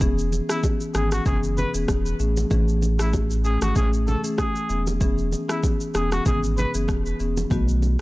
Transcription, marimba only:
0.01 0.23 E3 medium
0.01 0.23 B3 medium
0.01 0.23 C#4 medium
0.01 0.23 G#4 loud
0.49 0.91 E3 medium
0.49 0.91 B3 medium
0.49 0.91 C#4 medium
0.49 0.92 G#4 medium
0.94 1.24 E3 medium
0.94 1.24 B3 medium
0.94 1.24 C#4 medium
0.94 1.24 G#4 medium
1.26 1.48 E3 medium
1.26 1.48 B3 medium
1.26 1.48 C#4 medium
1.26 1.48 G#4 loud
1.74 1.94 E3 medium
1.74 1.94 B3 medium
1.74 1.94 C#4 medium
1.74 1.95 G#4 medium
2.20 2.42 E3 medium
2.20 2.42 A3 medium
2.20 2.42 C#4 medium
2.20 2.42 G#4 medium
2.51 2.73 E3 medium
2.51 2.73 A3 medium
2.51 2.73 C#4 medium
2.51 2.73 G#4 loud
2.99 3.41 E3 medium
2.99 3.41 A3 medium
2.99 3.41 C#4 medium
2.99 3.42 G#4 medium
3.44 3.74 E3 medium
3.44 3.74 A3 medium
3.44 3.74 C#4 medium
3.44 3.74 G#4 medium
3.76 3.98 E3 medium
3.76 3.98 A3 medium
3.76 3.98 C#4 medium
3.76 3.98 G#4 loud
4.24 4.44 E3 medium
4.24 4.44 A3 medium
4.24 4.44 C#4 medium
4.24 4.45 G#4 medium
4.69 4.92 E3 medium
4.69 4.92 B3 medium
4.69 4.92 C#4 medium
4.69 4.92 G#4 medium
5.01 5.23 E3 medium
5.01 5.23 B3 medium
5.01 5.23 C#4 medium
5.01 5.23 G#4 loud
5.49 5.91 E3 medium
5.49 5.91 B3 medium
5.49 5.91 C#4 medium
5.49 5.92 G#4 medium
5.94 6.24 E3 medium
5.94 6.24 B3 medium
5.94 6.24 C#4 medium
5.94 6.24 G#4 medium
6.26 6.48 E3 medium
6.26 6.48 B3 medium
6.26 6.48 C#4 medium
6.26 6.48 G#4 loud
6.74 6.94 E3 medium
6.74 6.94 B3 medium
6.74 6.94 C#4 medium
6.74 6.95 G#4 medium
7.20 7.42 E3 medium
7.20 7.42 B3 medium
7.20 7.42 C#4 medium
7.20 7.42 G#4 medium
7.51 7.73 D#3 medium
7.51 7.73 A3 medium
7.51 7.73 B3 medium
7.51 7.73 F#4 loud

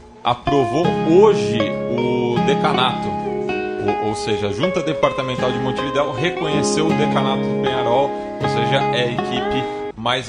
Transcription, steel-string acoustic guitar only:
0.83 2.35 C#3 medium
0.83 2.35 F3 medium
0.83 2.37 G#3 medium
0.83 2.37 D#4 medium
0.83 2.37 G#4 medium
2.36 3.50 C#3 medium
2.36 3.50 F3 medium
2.36 3.51 G#3 medium
2.36 3.50 D#4 medium
2.36 3.48 G#4 medium
3.48 5.37 G#3 soft
3.48 5.39 D#4 soft
3.48 5.38 A#4 medium
5.37 5.76 G#3 medium
5.37 5.76 C4 medium
5.37 5.76 D#4 medium
5.37 5.74 A#4 medium
5.76 6.51 C4 soft
5.76 6.51 D#4 soft
5.76 6.51 A#4 soft
6.51 6.88 C#3 soft
6.51 6.88 G#3 soft
6.51 6.88 C#4 soft
6.51 6.88 D#4 soft
6.51 6.89 F4 medium
6.89 7.65 C#3 medium
6.89 7.65 G#3 medium
6.89 7.65 C#4 medium
6.89 7.67 D#4 medium
6.89 7.66 F4 medium
7.65 8.41 G#3 soft
7.65 8.40 C#4 medium
7.65 8.41 D#4 medium
7.65 8.41 F4 medium
8.40 9.17 C#3 medium
8.40 9.16 G#3 medium
8.40 9.16 C#4 medium
8.40 9.17 D#4 medium
8.40 9.17 F4 medium
9.16 9.55 G#3 soft
9.16 9.55 C#4 soft
9.16 9.54 D#4 medium
9.16 9.53 F4 medium
9.54 9.91 C4 soft
9.54 9.91 D#4 soft
9.54 9.91 A#4 soft

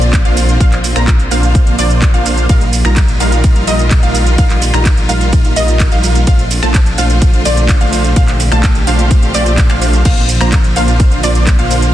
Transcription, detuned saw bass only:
0.00 0.23 A#1 medium
0.25 0.58 A#1 loud
0.60 0.94 A#1 medium
0.96 1.29 A#1 loud
1.31 1.76 A#1 loud
1.79 2.12 A#1 medium
2.14 2.47 A#1 loud
2.49 2.83 A#1 medium
2.85 3.18 A#1 loud
3.20 3.65 A#1 loud
3.68 4.01 A#1 loud
4.03 4.36 A#1 loud
4.38 4.71 A#1 medium
4.74 5.07 A#1 loud
5.09 5.54 A#1 loud
5.56 5.90 A#1 medium
5.92 6.25 A#1 medium
6.27 6.60 A#1 loud
6.63 6.96 A#1 medium
6.98 7.43 A#1 loud
7.45 7.79 A#1 loud
7.81 8.14 A#1 loud
8.16 8.49 A#1 loud
8.52 8.85 A#1 medium
8.87 9.32 A#1 loud
9.35 9.68 A#1 loud
9.70 10.03 A#1 loud
10.05 10.38 A#1 medium
10.41 10.74 A#1 loud
10.76 11.21 A#1 loud
11.24 11.57 A#1 medium
11.59 11.92 A#1 loud

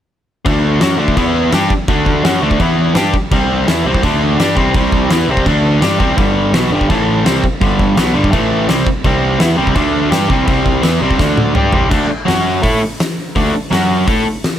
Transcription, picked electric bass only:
0.46 0.79 D2 loud
0.82 0.99 F#2 medium
1.00 1.16 D2 medium
1.17 1.50 E2 medium
1.53 1.70 G2 loud
1.70 muted picked electric bass stroke soft
1.88 2.22 D2 medium
2.24 2.41 F#2 medium
2.42 2.59 D2 medium
2.60 2.93 E2 medium
2.95 3.12 G2 loud
3.14 muted picked electric bass stroke soft
3.31 3.64 C2 loud
3.69 3.85 E2 medium
3.86 4.02 C2 loud
4.03 4.36 D2 medium
4.38 4.55 G2 loud
4.57 4.73 C2 medium
4.75 5.08 C2 loud
5.10 5.27 E2 medium
5.28 5.44 C2 medium
5.46 5.79 D2 medium
5.82 5.99 G2 loud
6.00 6.17 C2 medium
6.18 6.51 G1 medium
6.53 6.70 B1 medium
6.71 6.88 G1 medium
6.90 7.23 A1 medium
7.26 7.42 C2 medium
7.44 muted picked electric bass stroke soft
7.62 7.95 G1 loud
7.98 8.14 B1 medium
8.15 8.32 G1 loud
8.33 8.66 A1 medium
8.70 8.86 C2 loud
8.87 muted picked electric bass stroke soft
9.04 9.37 C2 loud
9.40 9.57 E2 medium
9.58 9.74 C2 medium
9.76 10.09 D2 loud
10.12 10.28 G2 loud
10.30 10.47 C2 medium
10.48 10.81 C2 medium
10.85 11.01 E2 medium
11.02 11.18 C2 medium
11.20 11.53 D2 medium
11.56 11.72 G2 medium
11.73 11.90 C2 medium
11.91 12.08 D2 loud
12.10 muted picked electric bass stroke soft
12.29 12.61 F#2 medium
12.63 12.80 A2 medium
13.36 13.52 D2 medium
13.54 muted picked electric bass stroke soft
13.72 14.05 F#2 medium
14.08 14.24 A2 medium

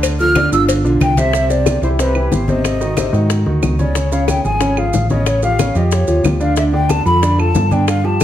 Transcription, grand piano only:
0.00 0.14 D3 medium
0.00 0.14 D4 medium
0.00 0.14 D5 medium
0.20 0.33 F3 medium
0.20 0.33 F4 medium
0.20 0.33 A4 medium
0.36 0.49 D3 medium
0.36 0.50 D4 medium
0.36 0.50 D5 medium
0.52 0.79 D3 medium
0.52 0.79 D4 medium
0.52 0.79 F4 medium
0.84 1.11 D3 medium
0.84 1.11 D4 medium
0.84 1.12 F4 medium
1.18 1.31 C3 medium
1.18 1.31 C4 medium
1.18 1.31 C5 medium
1.34 1.47 C3 medium
1.34 1.47 C4 medium
1.34 1.47 C5 medium
1.50 1.77 C3 medium
1.50 1.77 C4 medium
1.50 1.77 C5 medium
1.83 1.96 E3 medium
1.83 1.96 E4 medium
1.83 1.96 G4 medium
1.99 2.12 C3 medium
1.99 2.12 C4 medium
1.99 2.13 C5 medium
2.16 2.42 E3 medium
2.16 2.43 E4 medium
2.16 2.43 G4 medium
2.48 2.75 C3 medium
2.48 2.75 C4 medium
2.48 2.75 C5 medium
2.81 2.94 D#3 medium
2.81 2.94 D#4 medium
2.81 2.94 F#4 medium
2.97 3.10 C3 medium
2.97 3.10 C4 medium
2.97 3.11 C5 medium
3.13 3.40 D#3 medium
3.13 3.40 D#4 medium
3.13 3.40 F#4 medium
3.46 3.73 D#3 medium
3.46 3.73 D#4 medium
3.46 3.73 F#4 medium
3.79 3.92 C#3 medium
3.79 3.92 C#4 medium
3.79 3.93 C#5 medium
3.96 4.09 C#3 medium
3.96 4.09 C#4 medium
3.96 4.09 C#5 medium
4.12 4.39 C#3 medium
4.12 4.39 C#4 medium
4.12 4.39 C#5 medium
4.45 4.58 F3 medium
4.45 4.58 F4 medium
4.45 4.58 G#4 medium
4.60 4.74 C#3 medium
4.60 4.74 C#4 medium
4.60 4.74 C#5 medium
4.77 5.04 F3 medium
4.77 5.04 F4 medium
4.77 5.04 G#4 medium
5.10 5.37 C#3 medium
5.10 5.37 C#4 medium
5.10 5.37 C#5 medium
5.43 5.56 F3 medium
5.43 5.56 F4 medium
5.43 5.56 G4 medium
5.59 5.72 C#3 medium
5.59 5.72 C#4 medium
5.59 5.72 C#5 medium
5.75 6.02 F3 medium
5.75 6.02 F4 medium
5.75 6.02 G4 medium
6.08 6.34 F3 medium
6.08 6.35 F4 medium
6.08 6.35 G4 medium
6.40 6.54 D3 medium
6.40 6.54 D4 medium
6.40 6.54 D5 medium
6.57 6.70 D3 medium
6.57 6.70 D4 medium
6.57 6.71 D5 medium
6.73 7.00 D3 medium
6.73 7.00 D4 medium
6.73 7.00 D5 medium
7.06 7.19 F3 medium
7.06 7.19 F4 medium
7.06 7.20 A4 medium
7.22 7.36 D3 medium
7.22 7.36 D4 medium
7.22 7.36 D5 medium
7.38 7.65 F3 medium
7.38 7.66 F4 medium
7.38 7.66 A4 medium
7.71 7.98 D3 medium
7.71 7.98 D4 medium
7.71 7.98 D5 medium
8.04 8.17 F3 medium
8.04 8.18 F4 medium
8.04 8.18 G4 medium

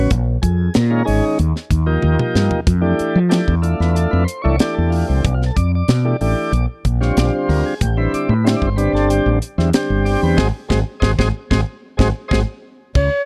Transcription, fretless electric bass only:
0.11 0.36 A#1 loud
0.43 0.68 F2 medium
0.76 1.01 A#2 medium
1.08 1.20 G#1 medium
1.39 1.52 D#2 medium
1.71 1.96 D#2 medium
2.04 2.16 D#2 medium
2.35 2.48 G2 medium
2.67 2.92 F2 loud
3.00 muted fretless electric bass stroke soft
3.15 3.41 F3 medium
3.48 3.73 E2 medium
3.80 4.05 E2 medium
4.13 4.25 F2 medium
4.45 4.57 C2 medium
4.78 5.02 E2 medium
5.09 5.21 C2 medium
5.25 5.50 B1 medium
5.57 5.82 F2 medium
5.88 6.13 B2 medium
6.21 6.33 A1 medium
6.52 6.65 A#1 loud
6.85 7.10 A#1 medium
7.17 7.30 A#1 medium
7.49 7.62 D2 loud
7.82 8.06 A1 loud
8.13 muted fretless electric bass stroke soft
8.29 8.54 A2 loud
8.62 8.87 G1 medium
8.93 9.18 G1 medium
9.26 9.38 A1 loud
9.58 9.70 E2 medium
9.90 10.15 G1 medium
10.23 10.35 E2 medium
10.38 10.50 G#1 loud
10.70 10.82 G#1 medium
11.02 11.14 G#1 medium
11.19 11.30 G#1 loud
11.51 11.63 G#1 medium
11.99 12.11 G#1 loud
12.32 12.43 G#1 medium
12.95 13.08 C#2 medium

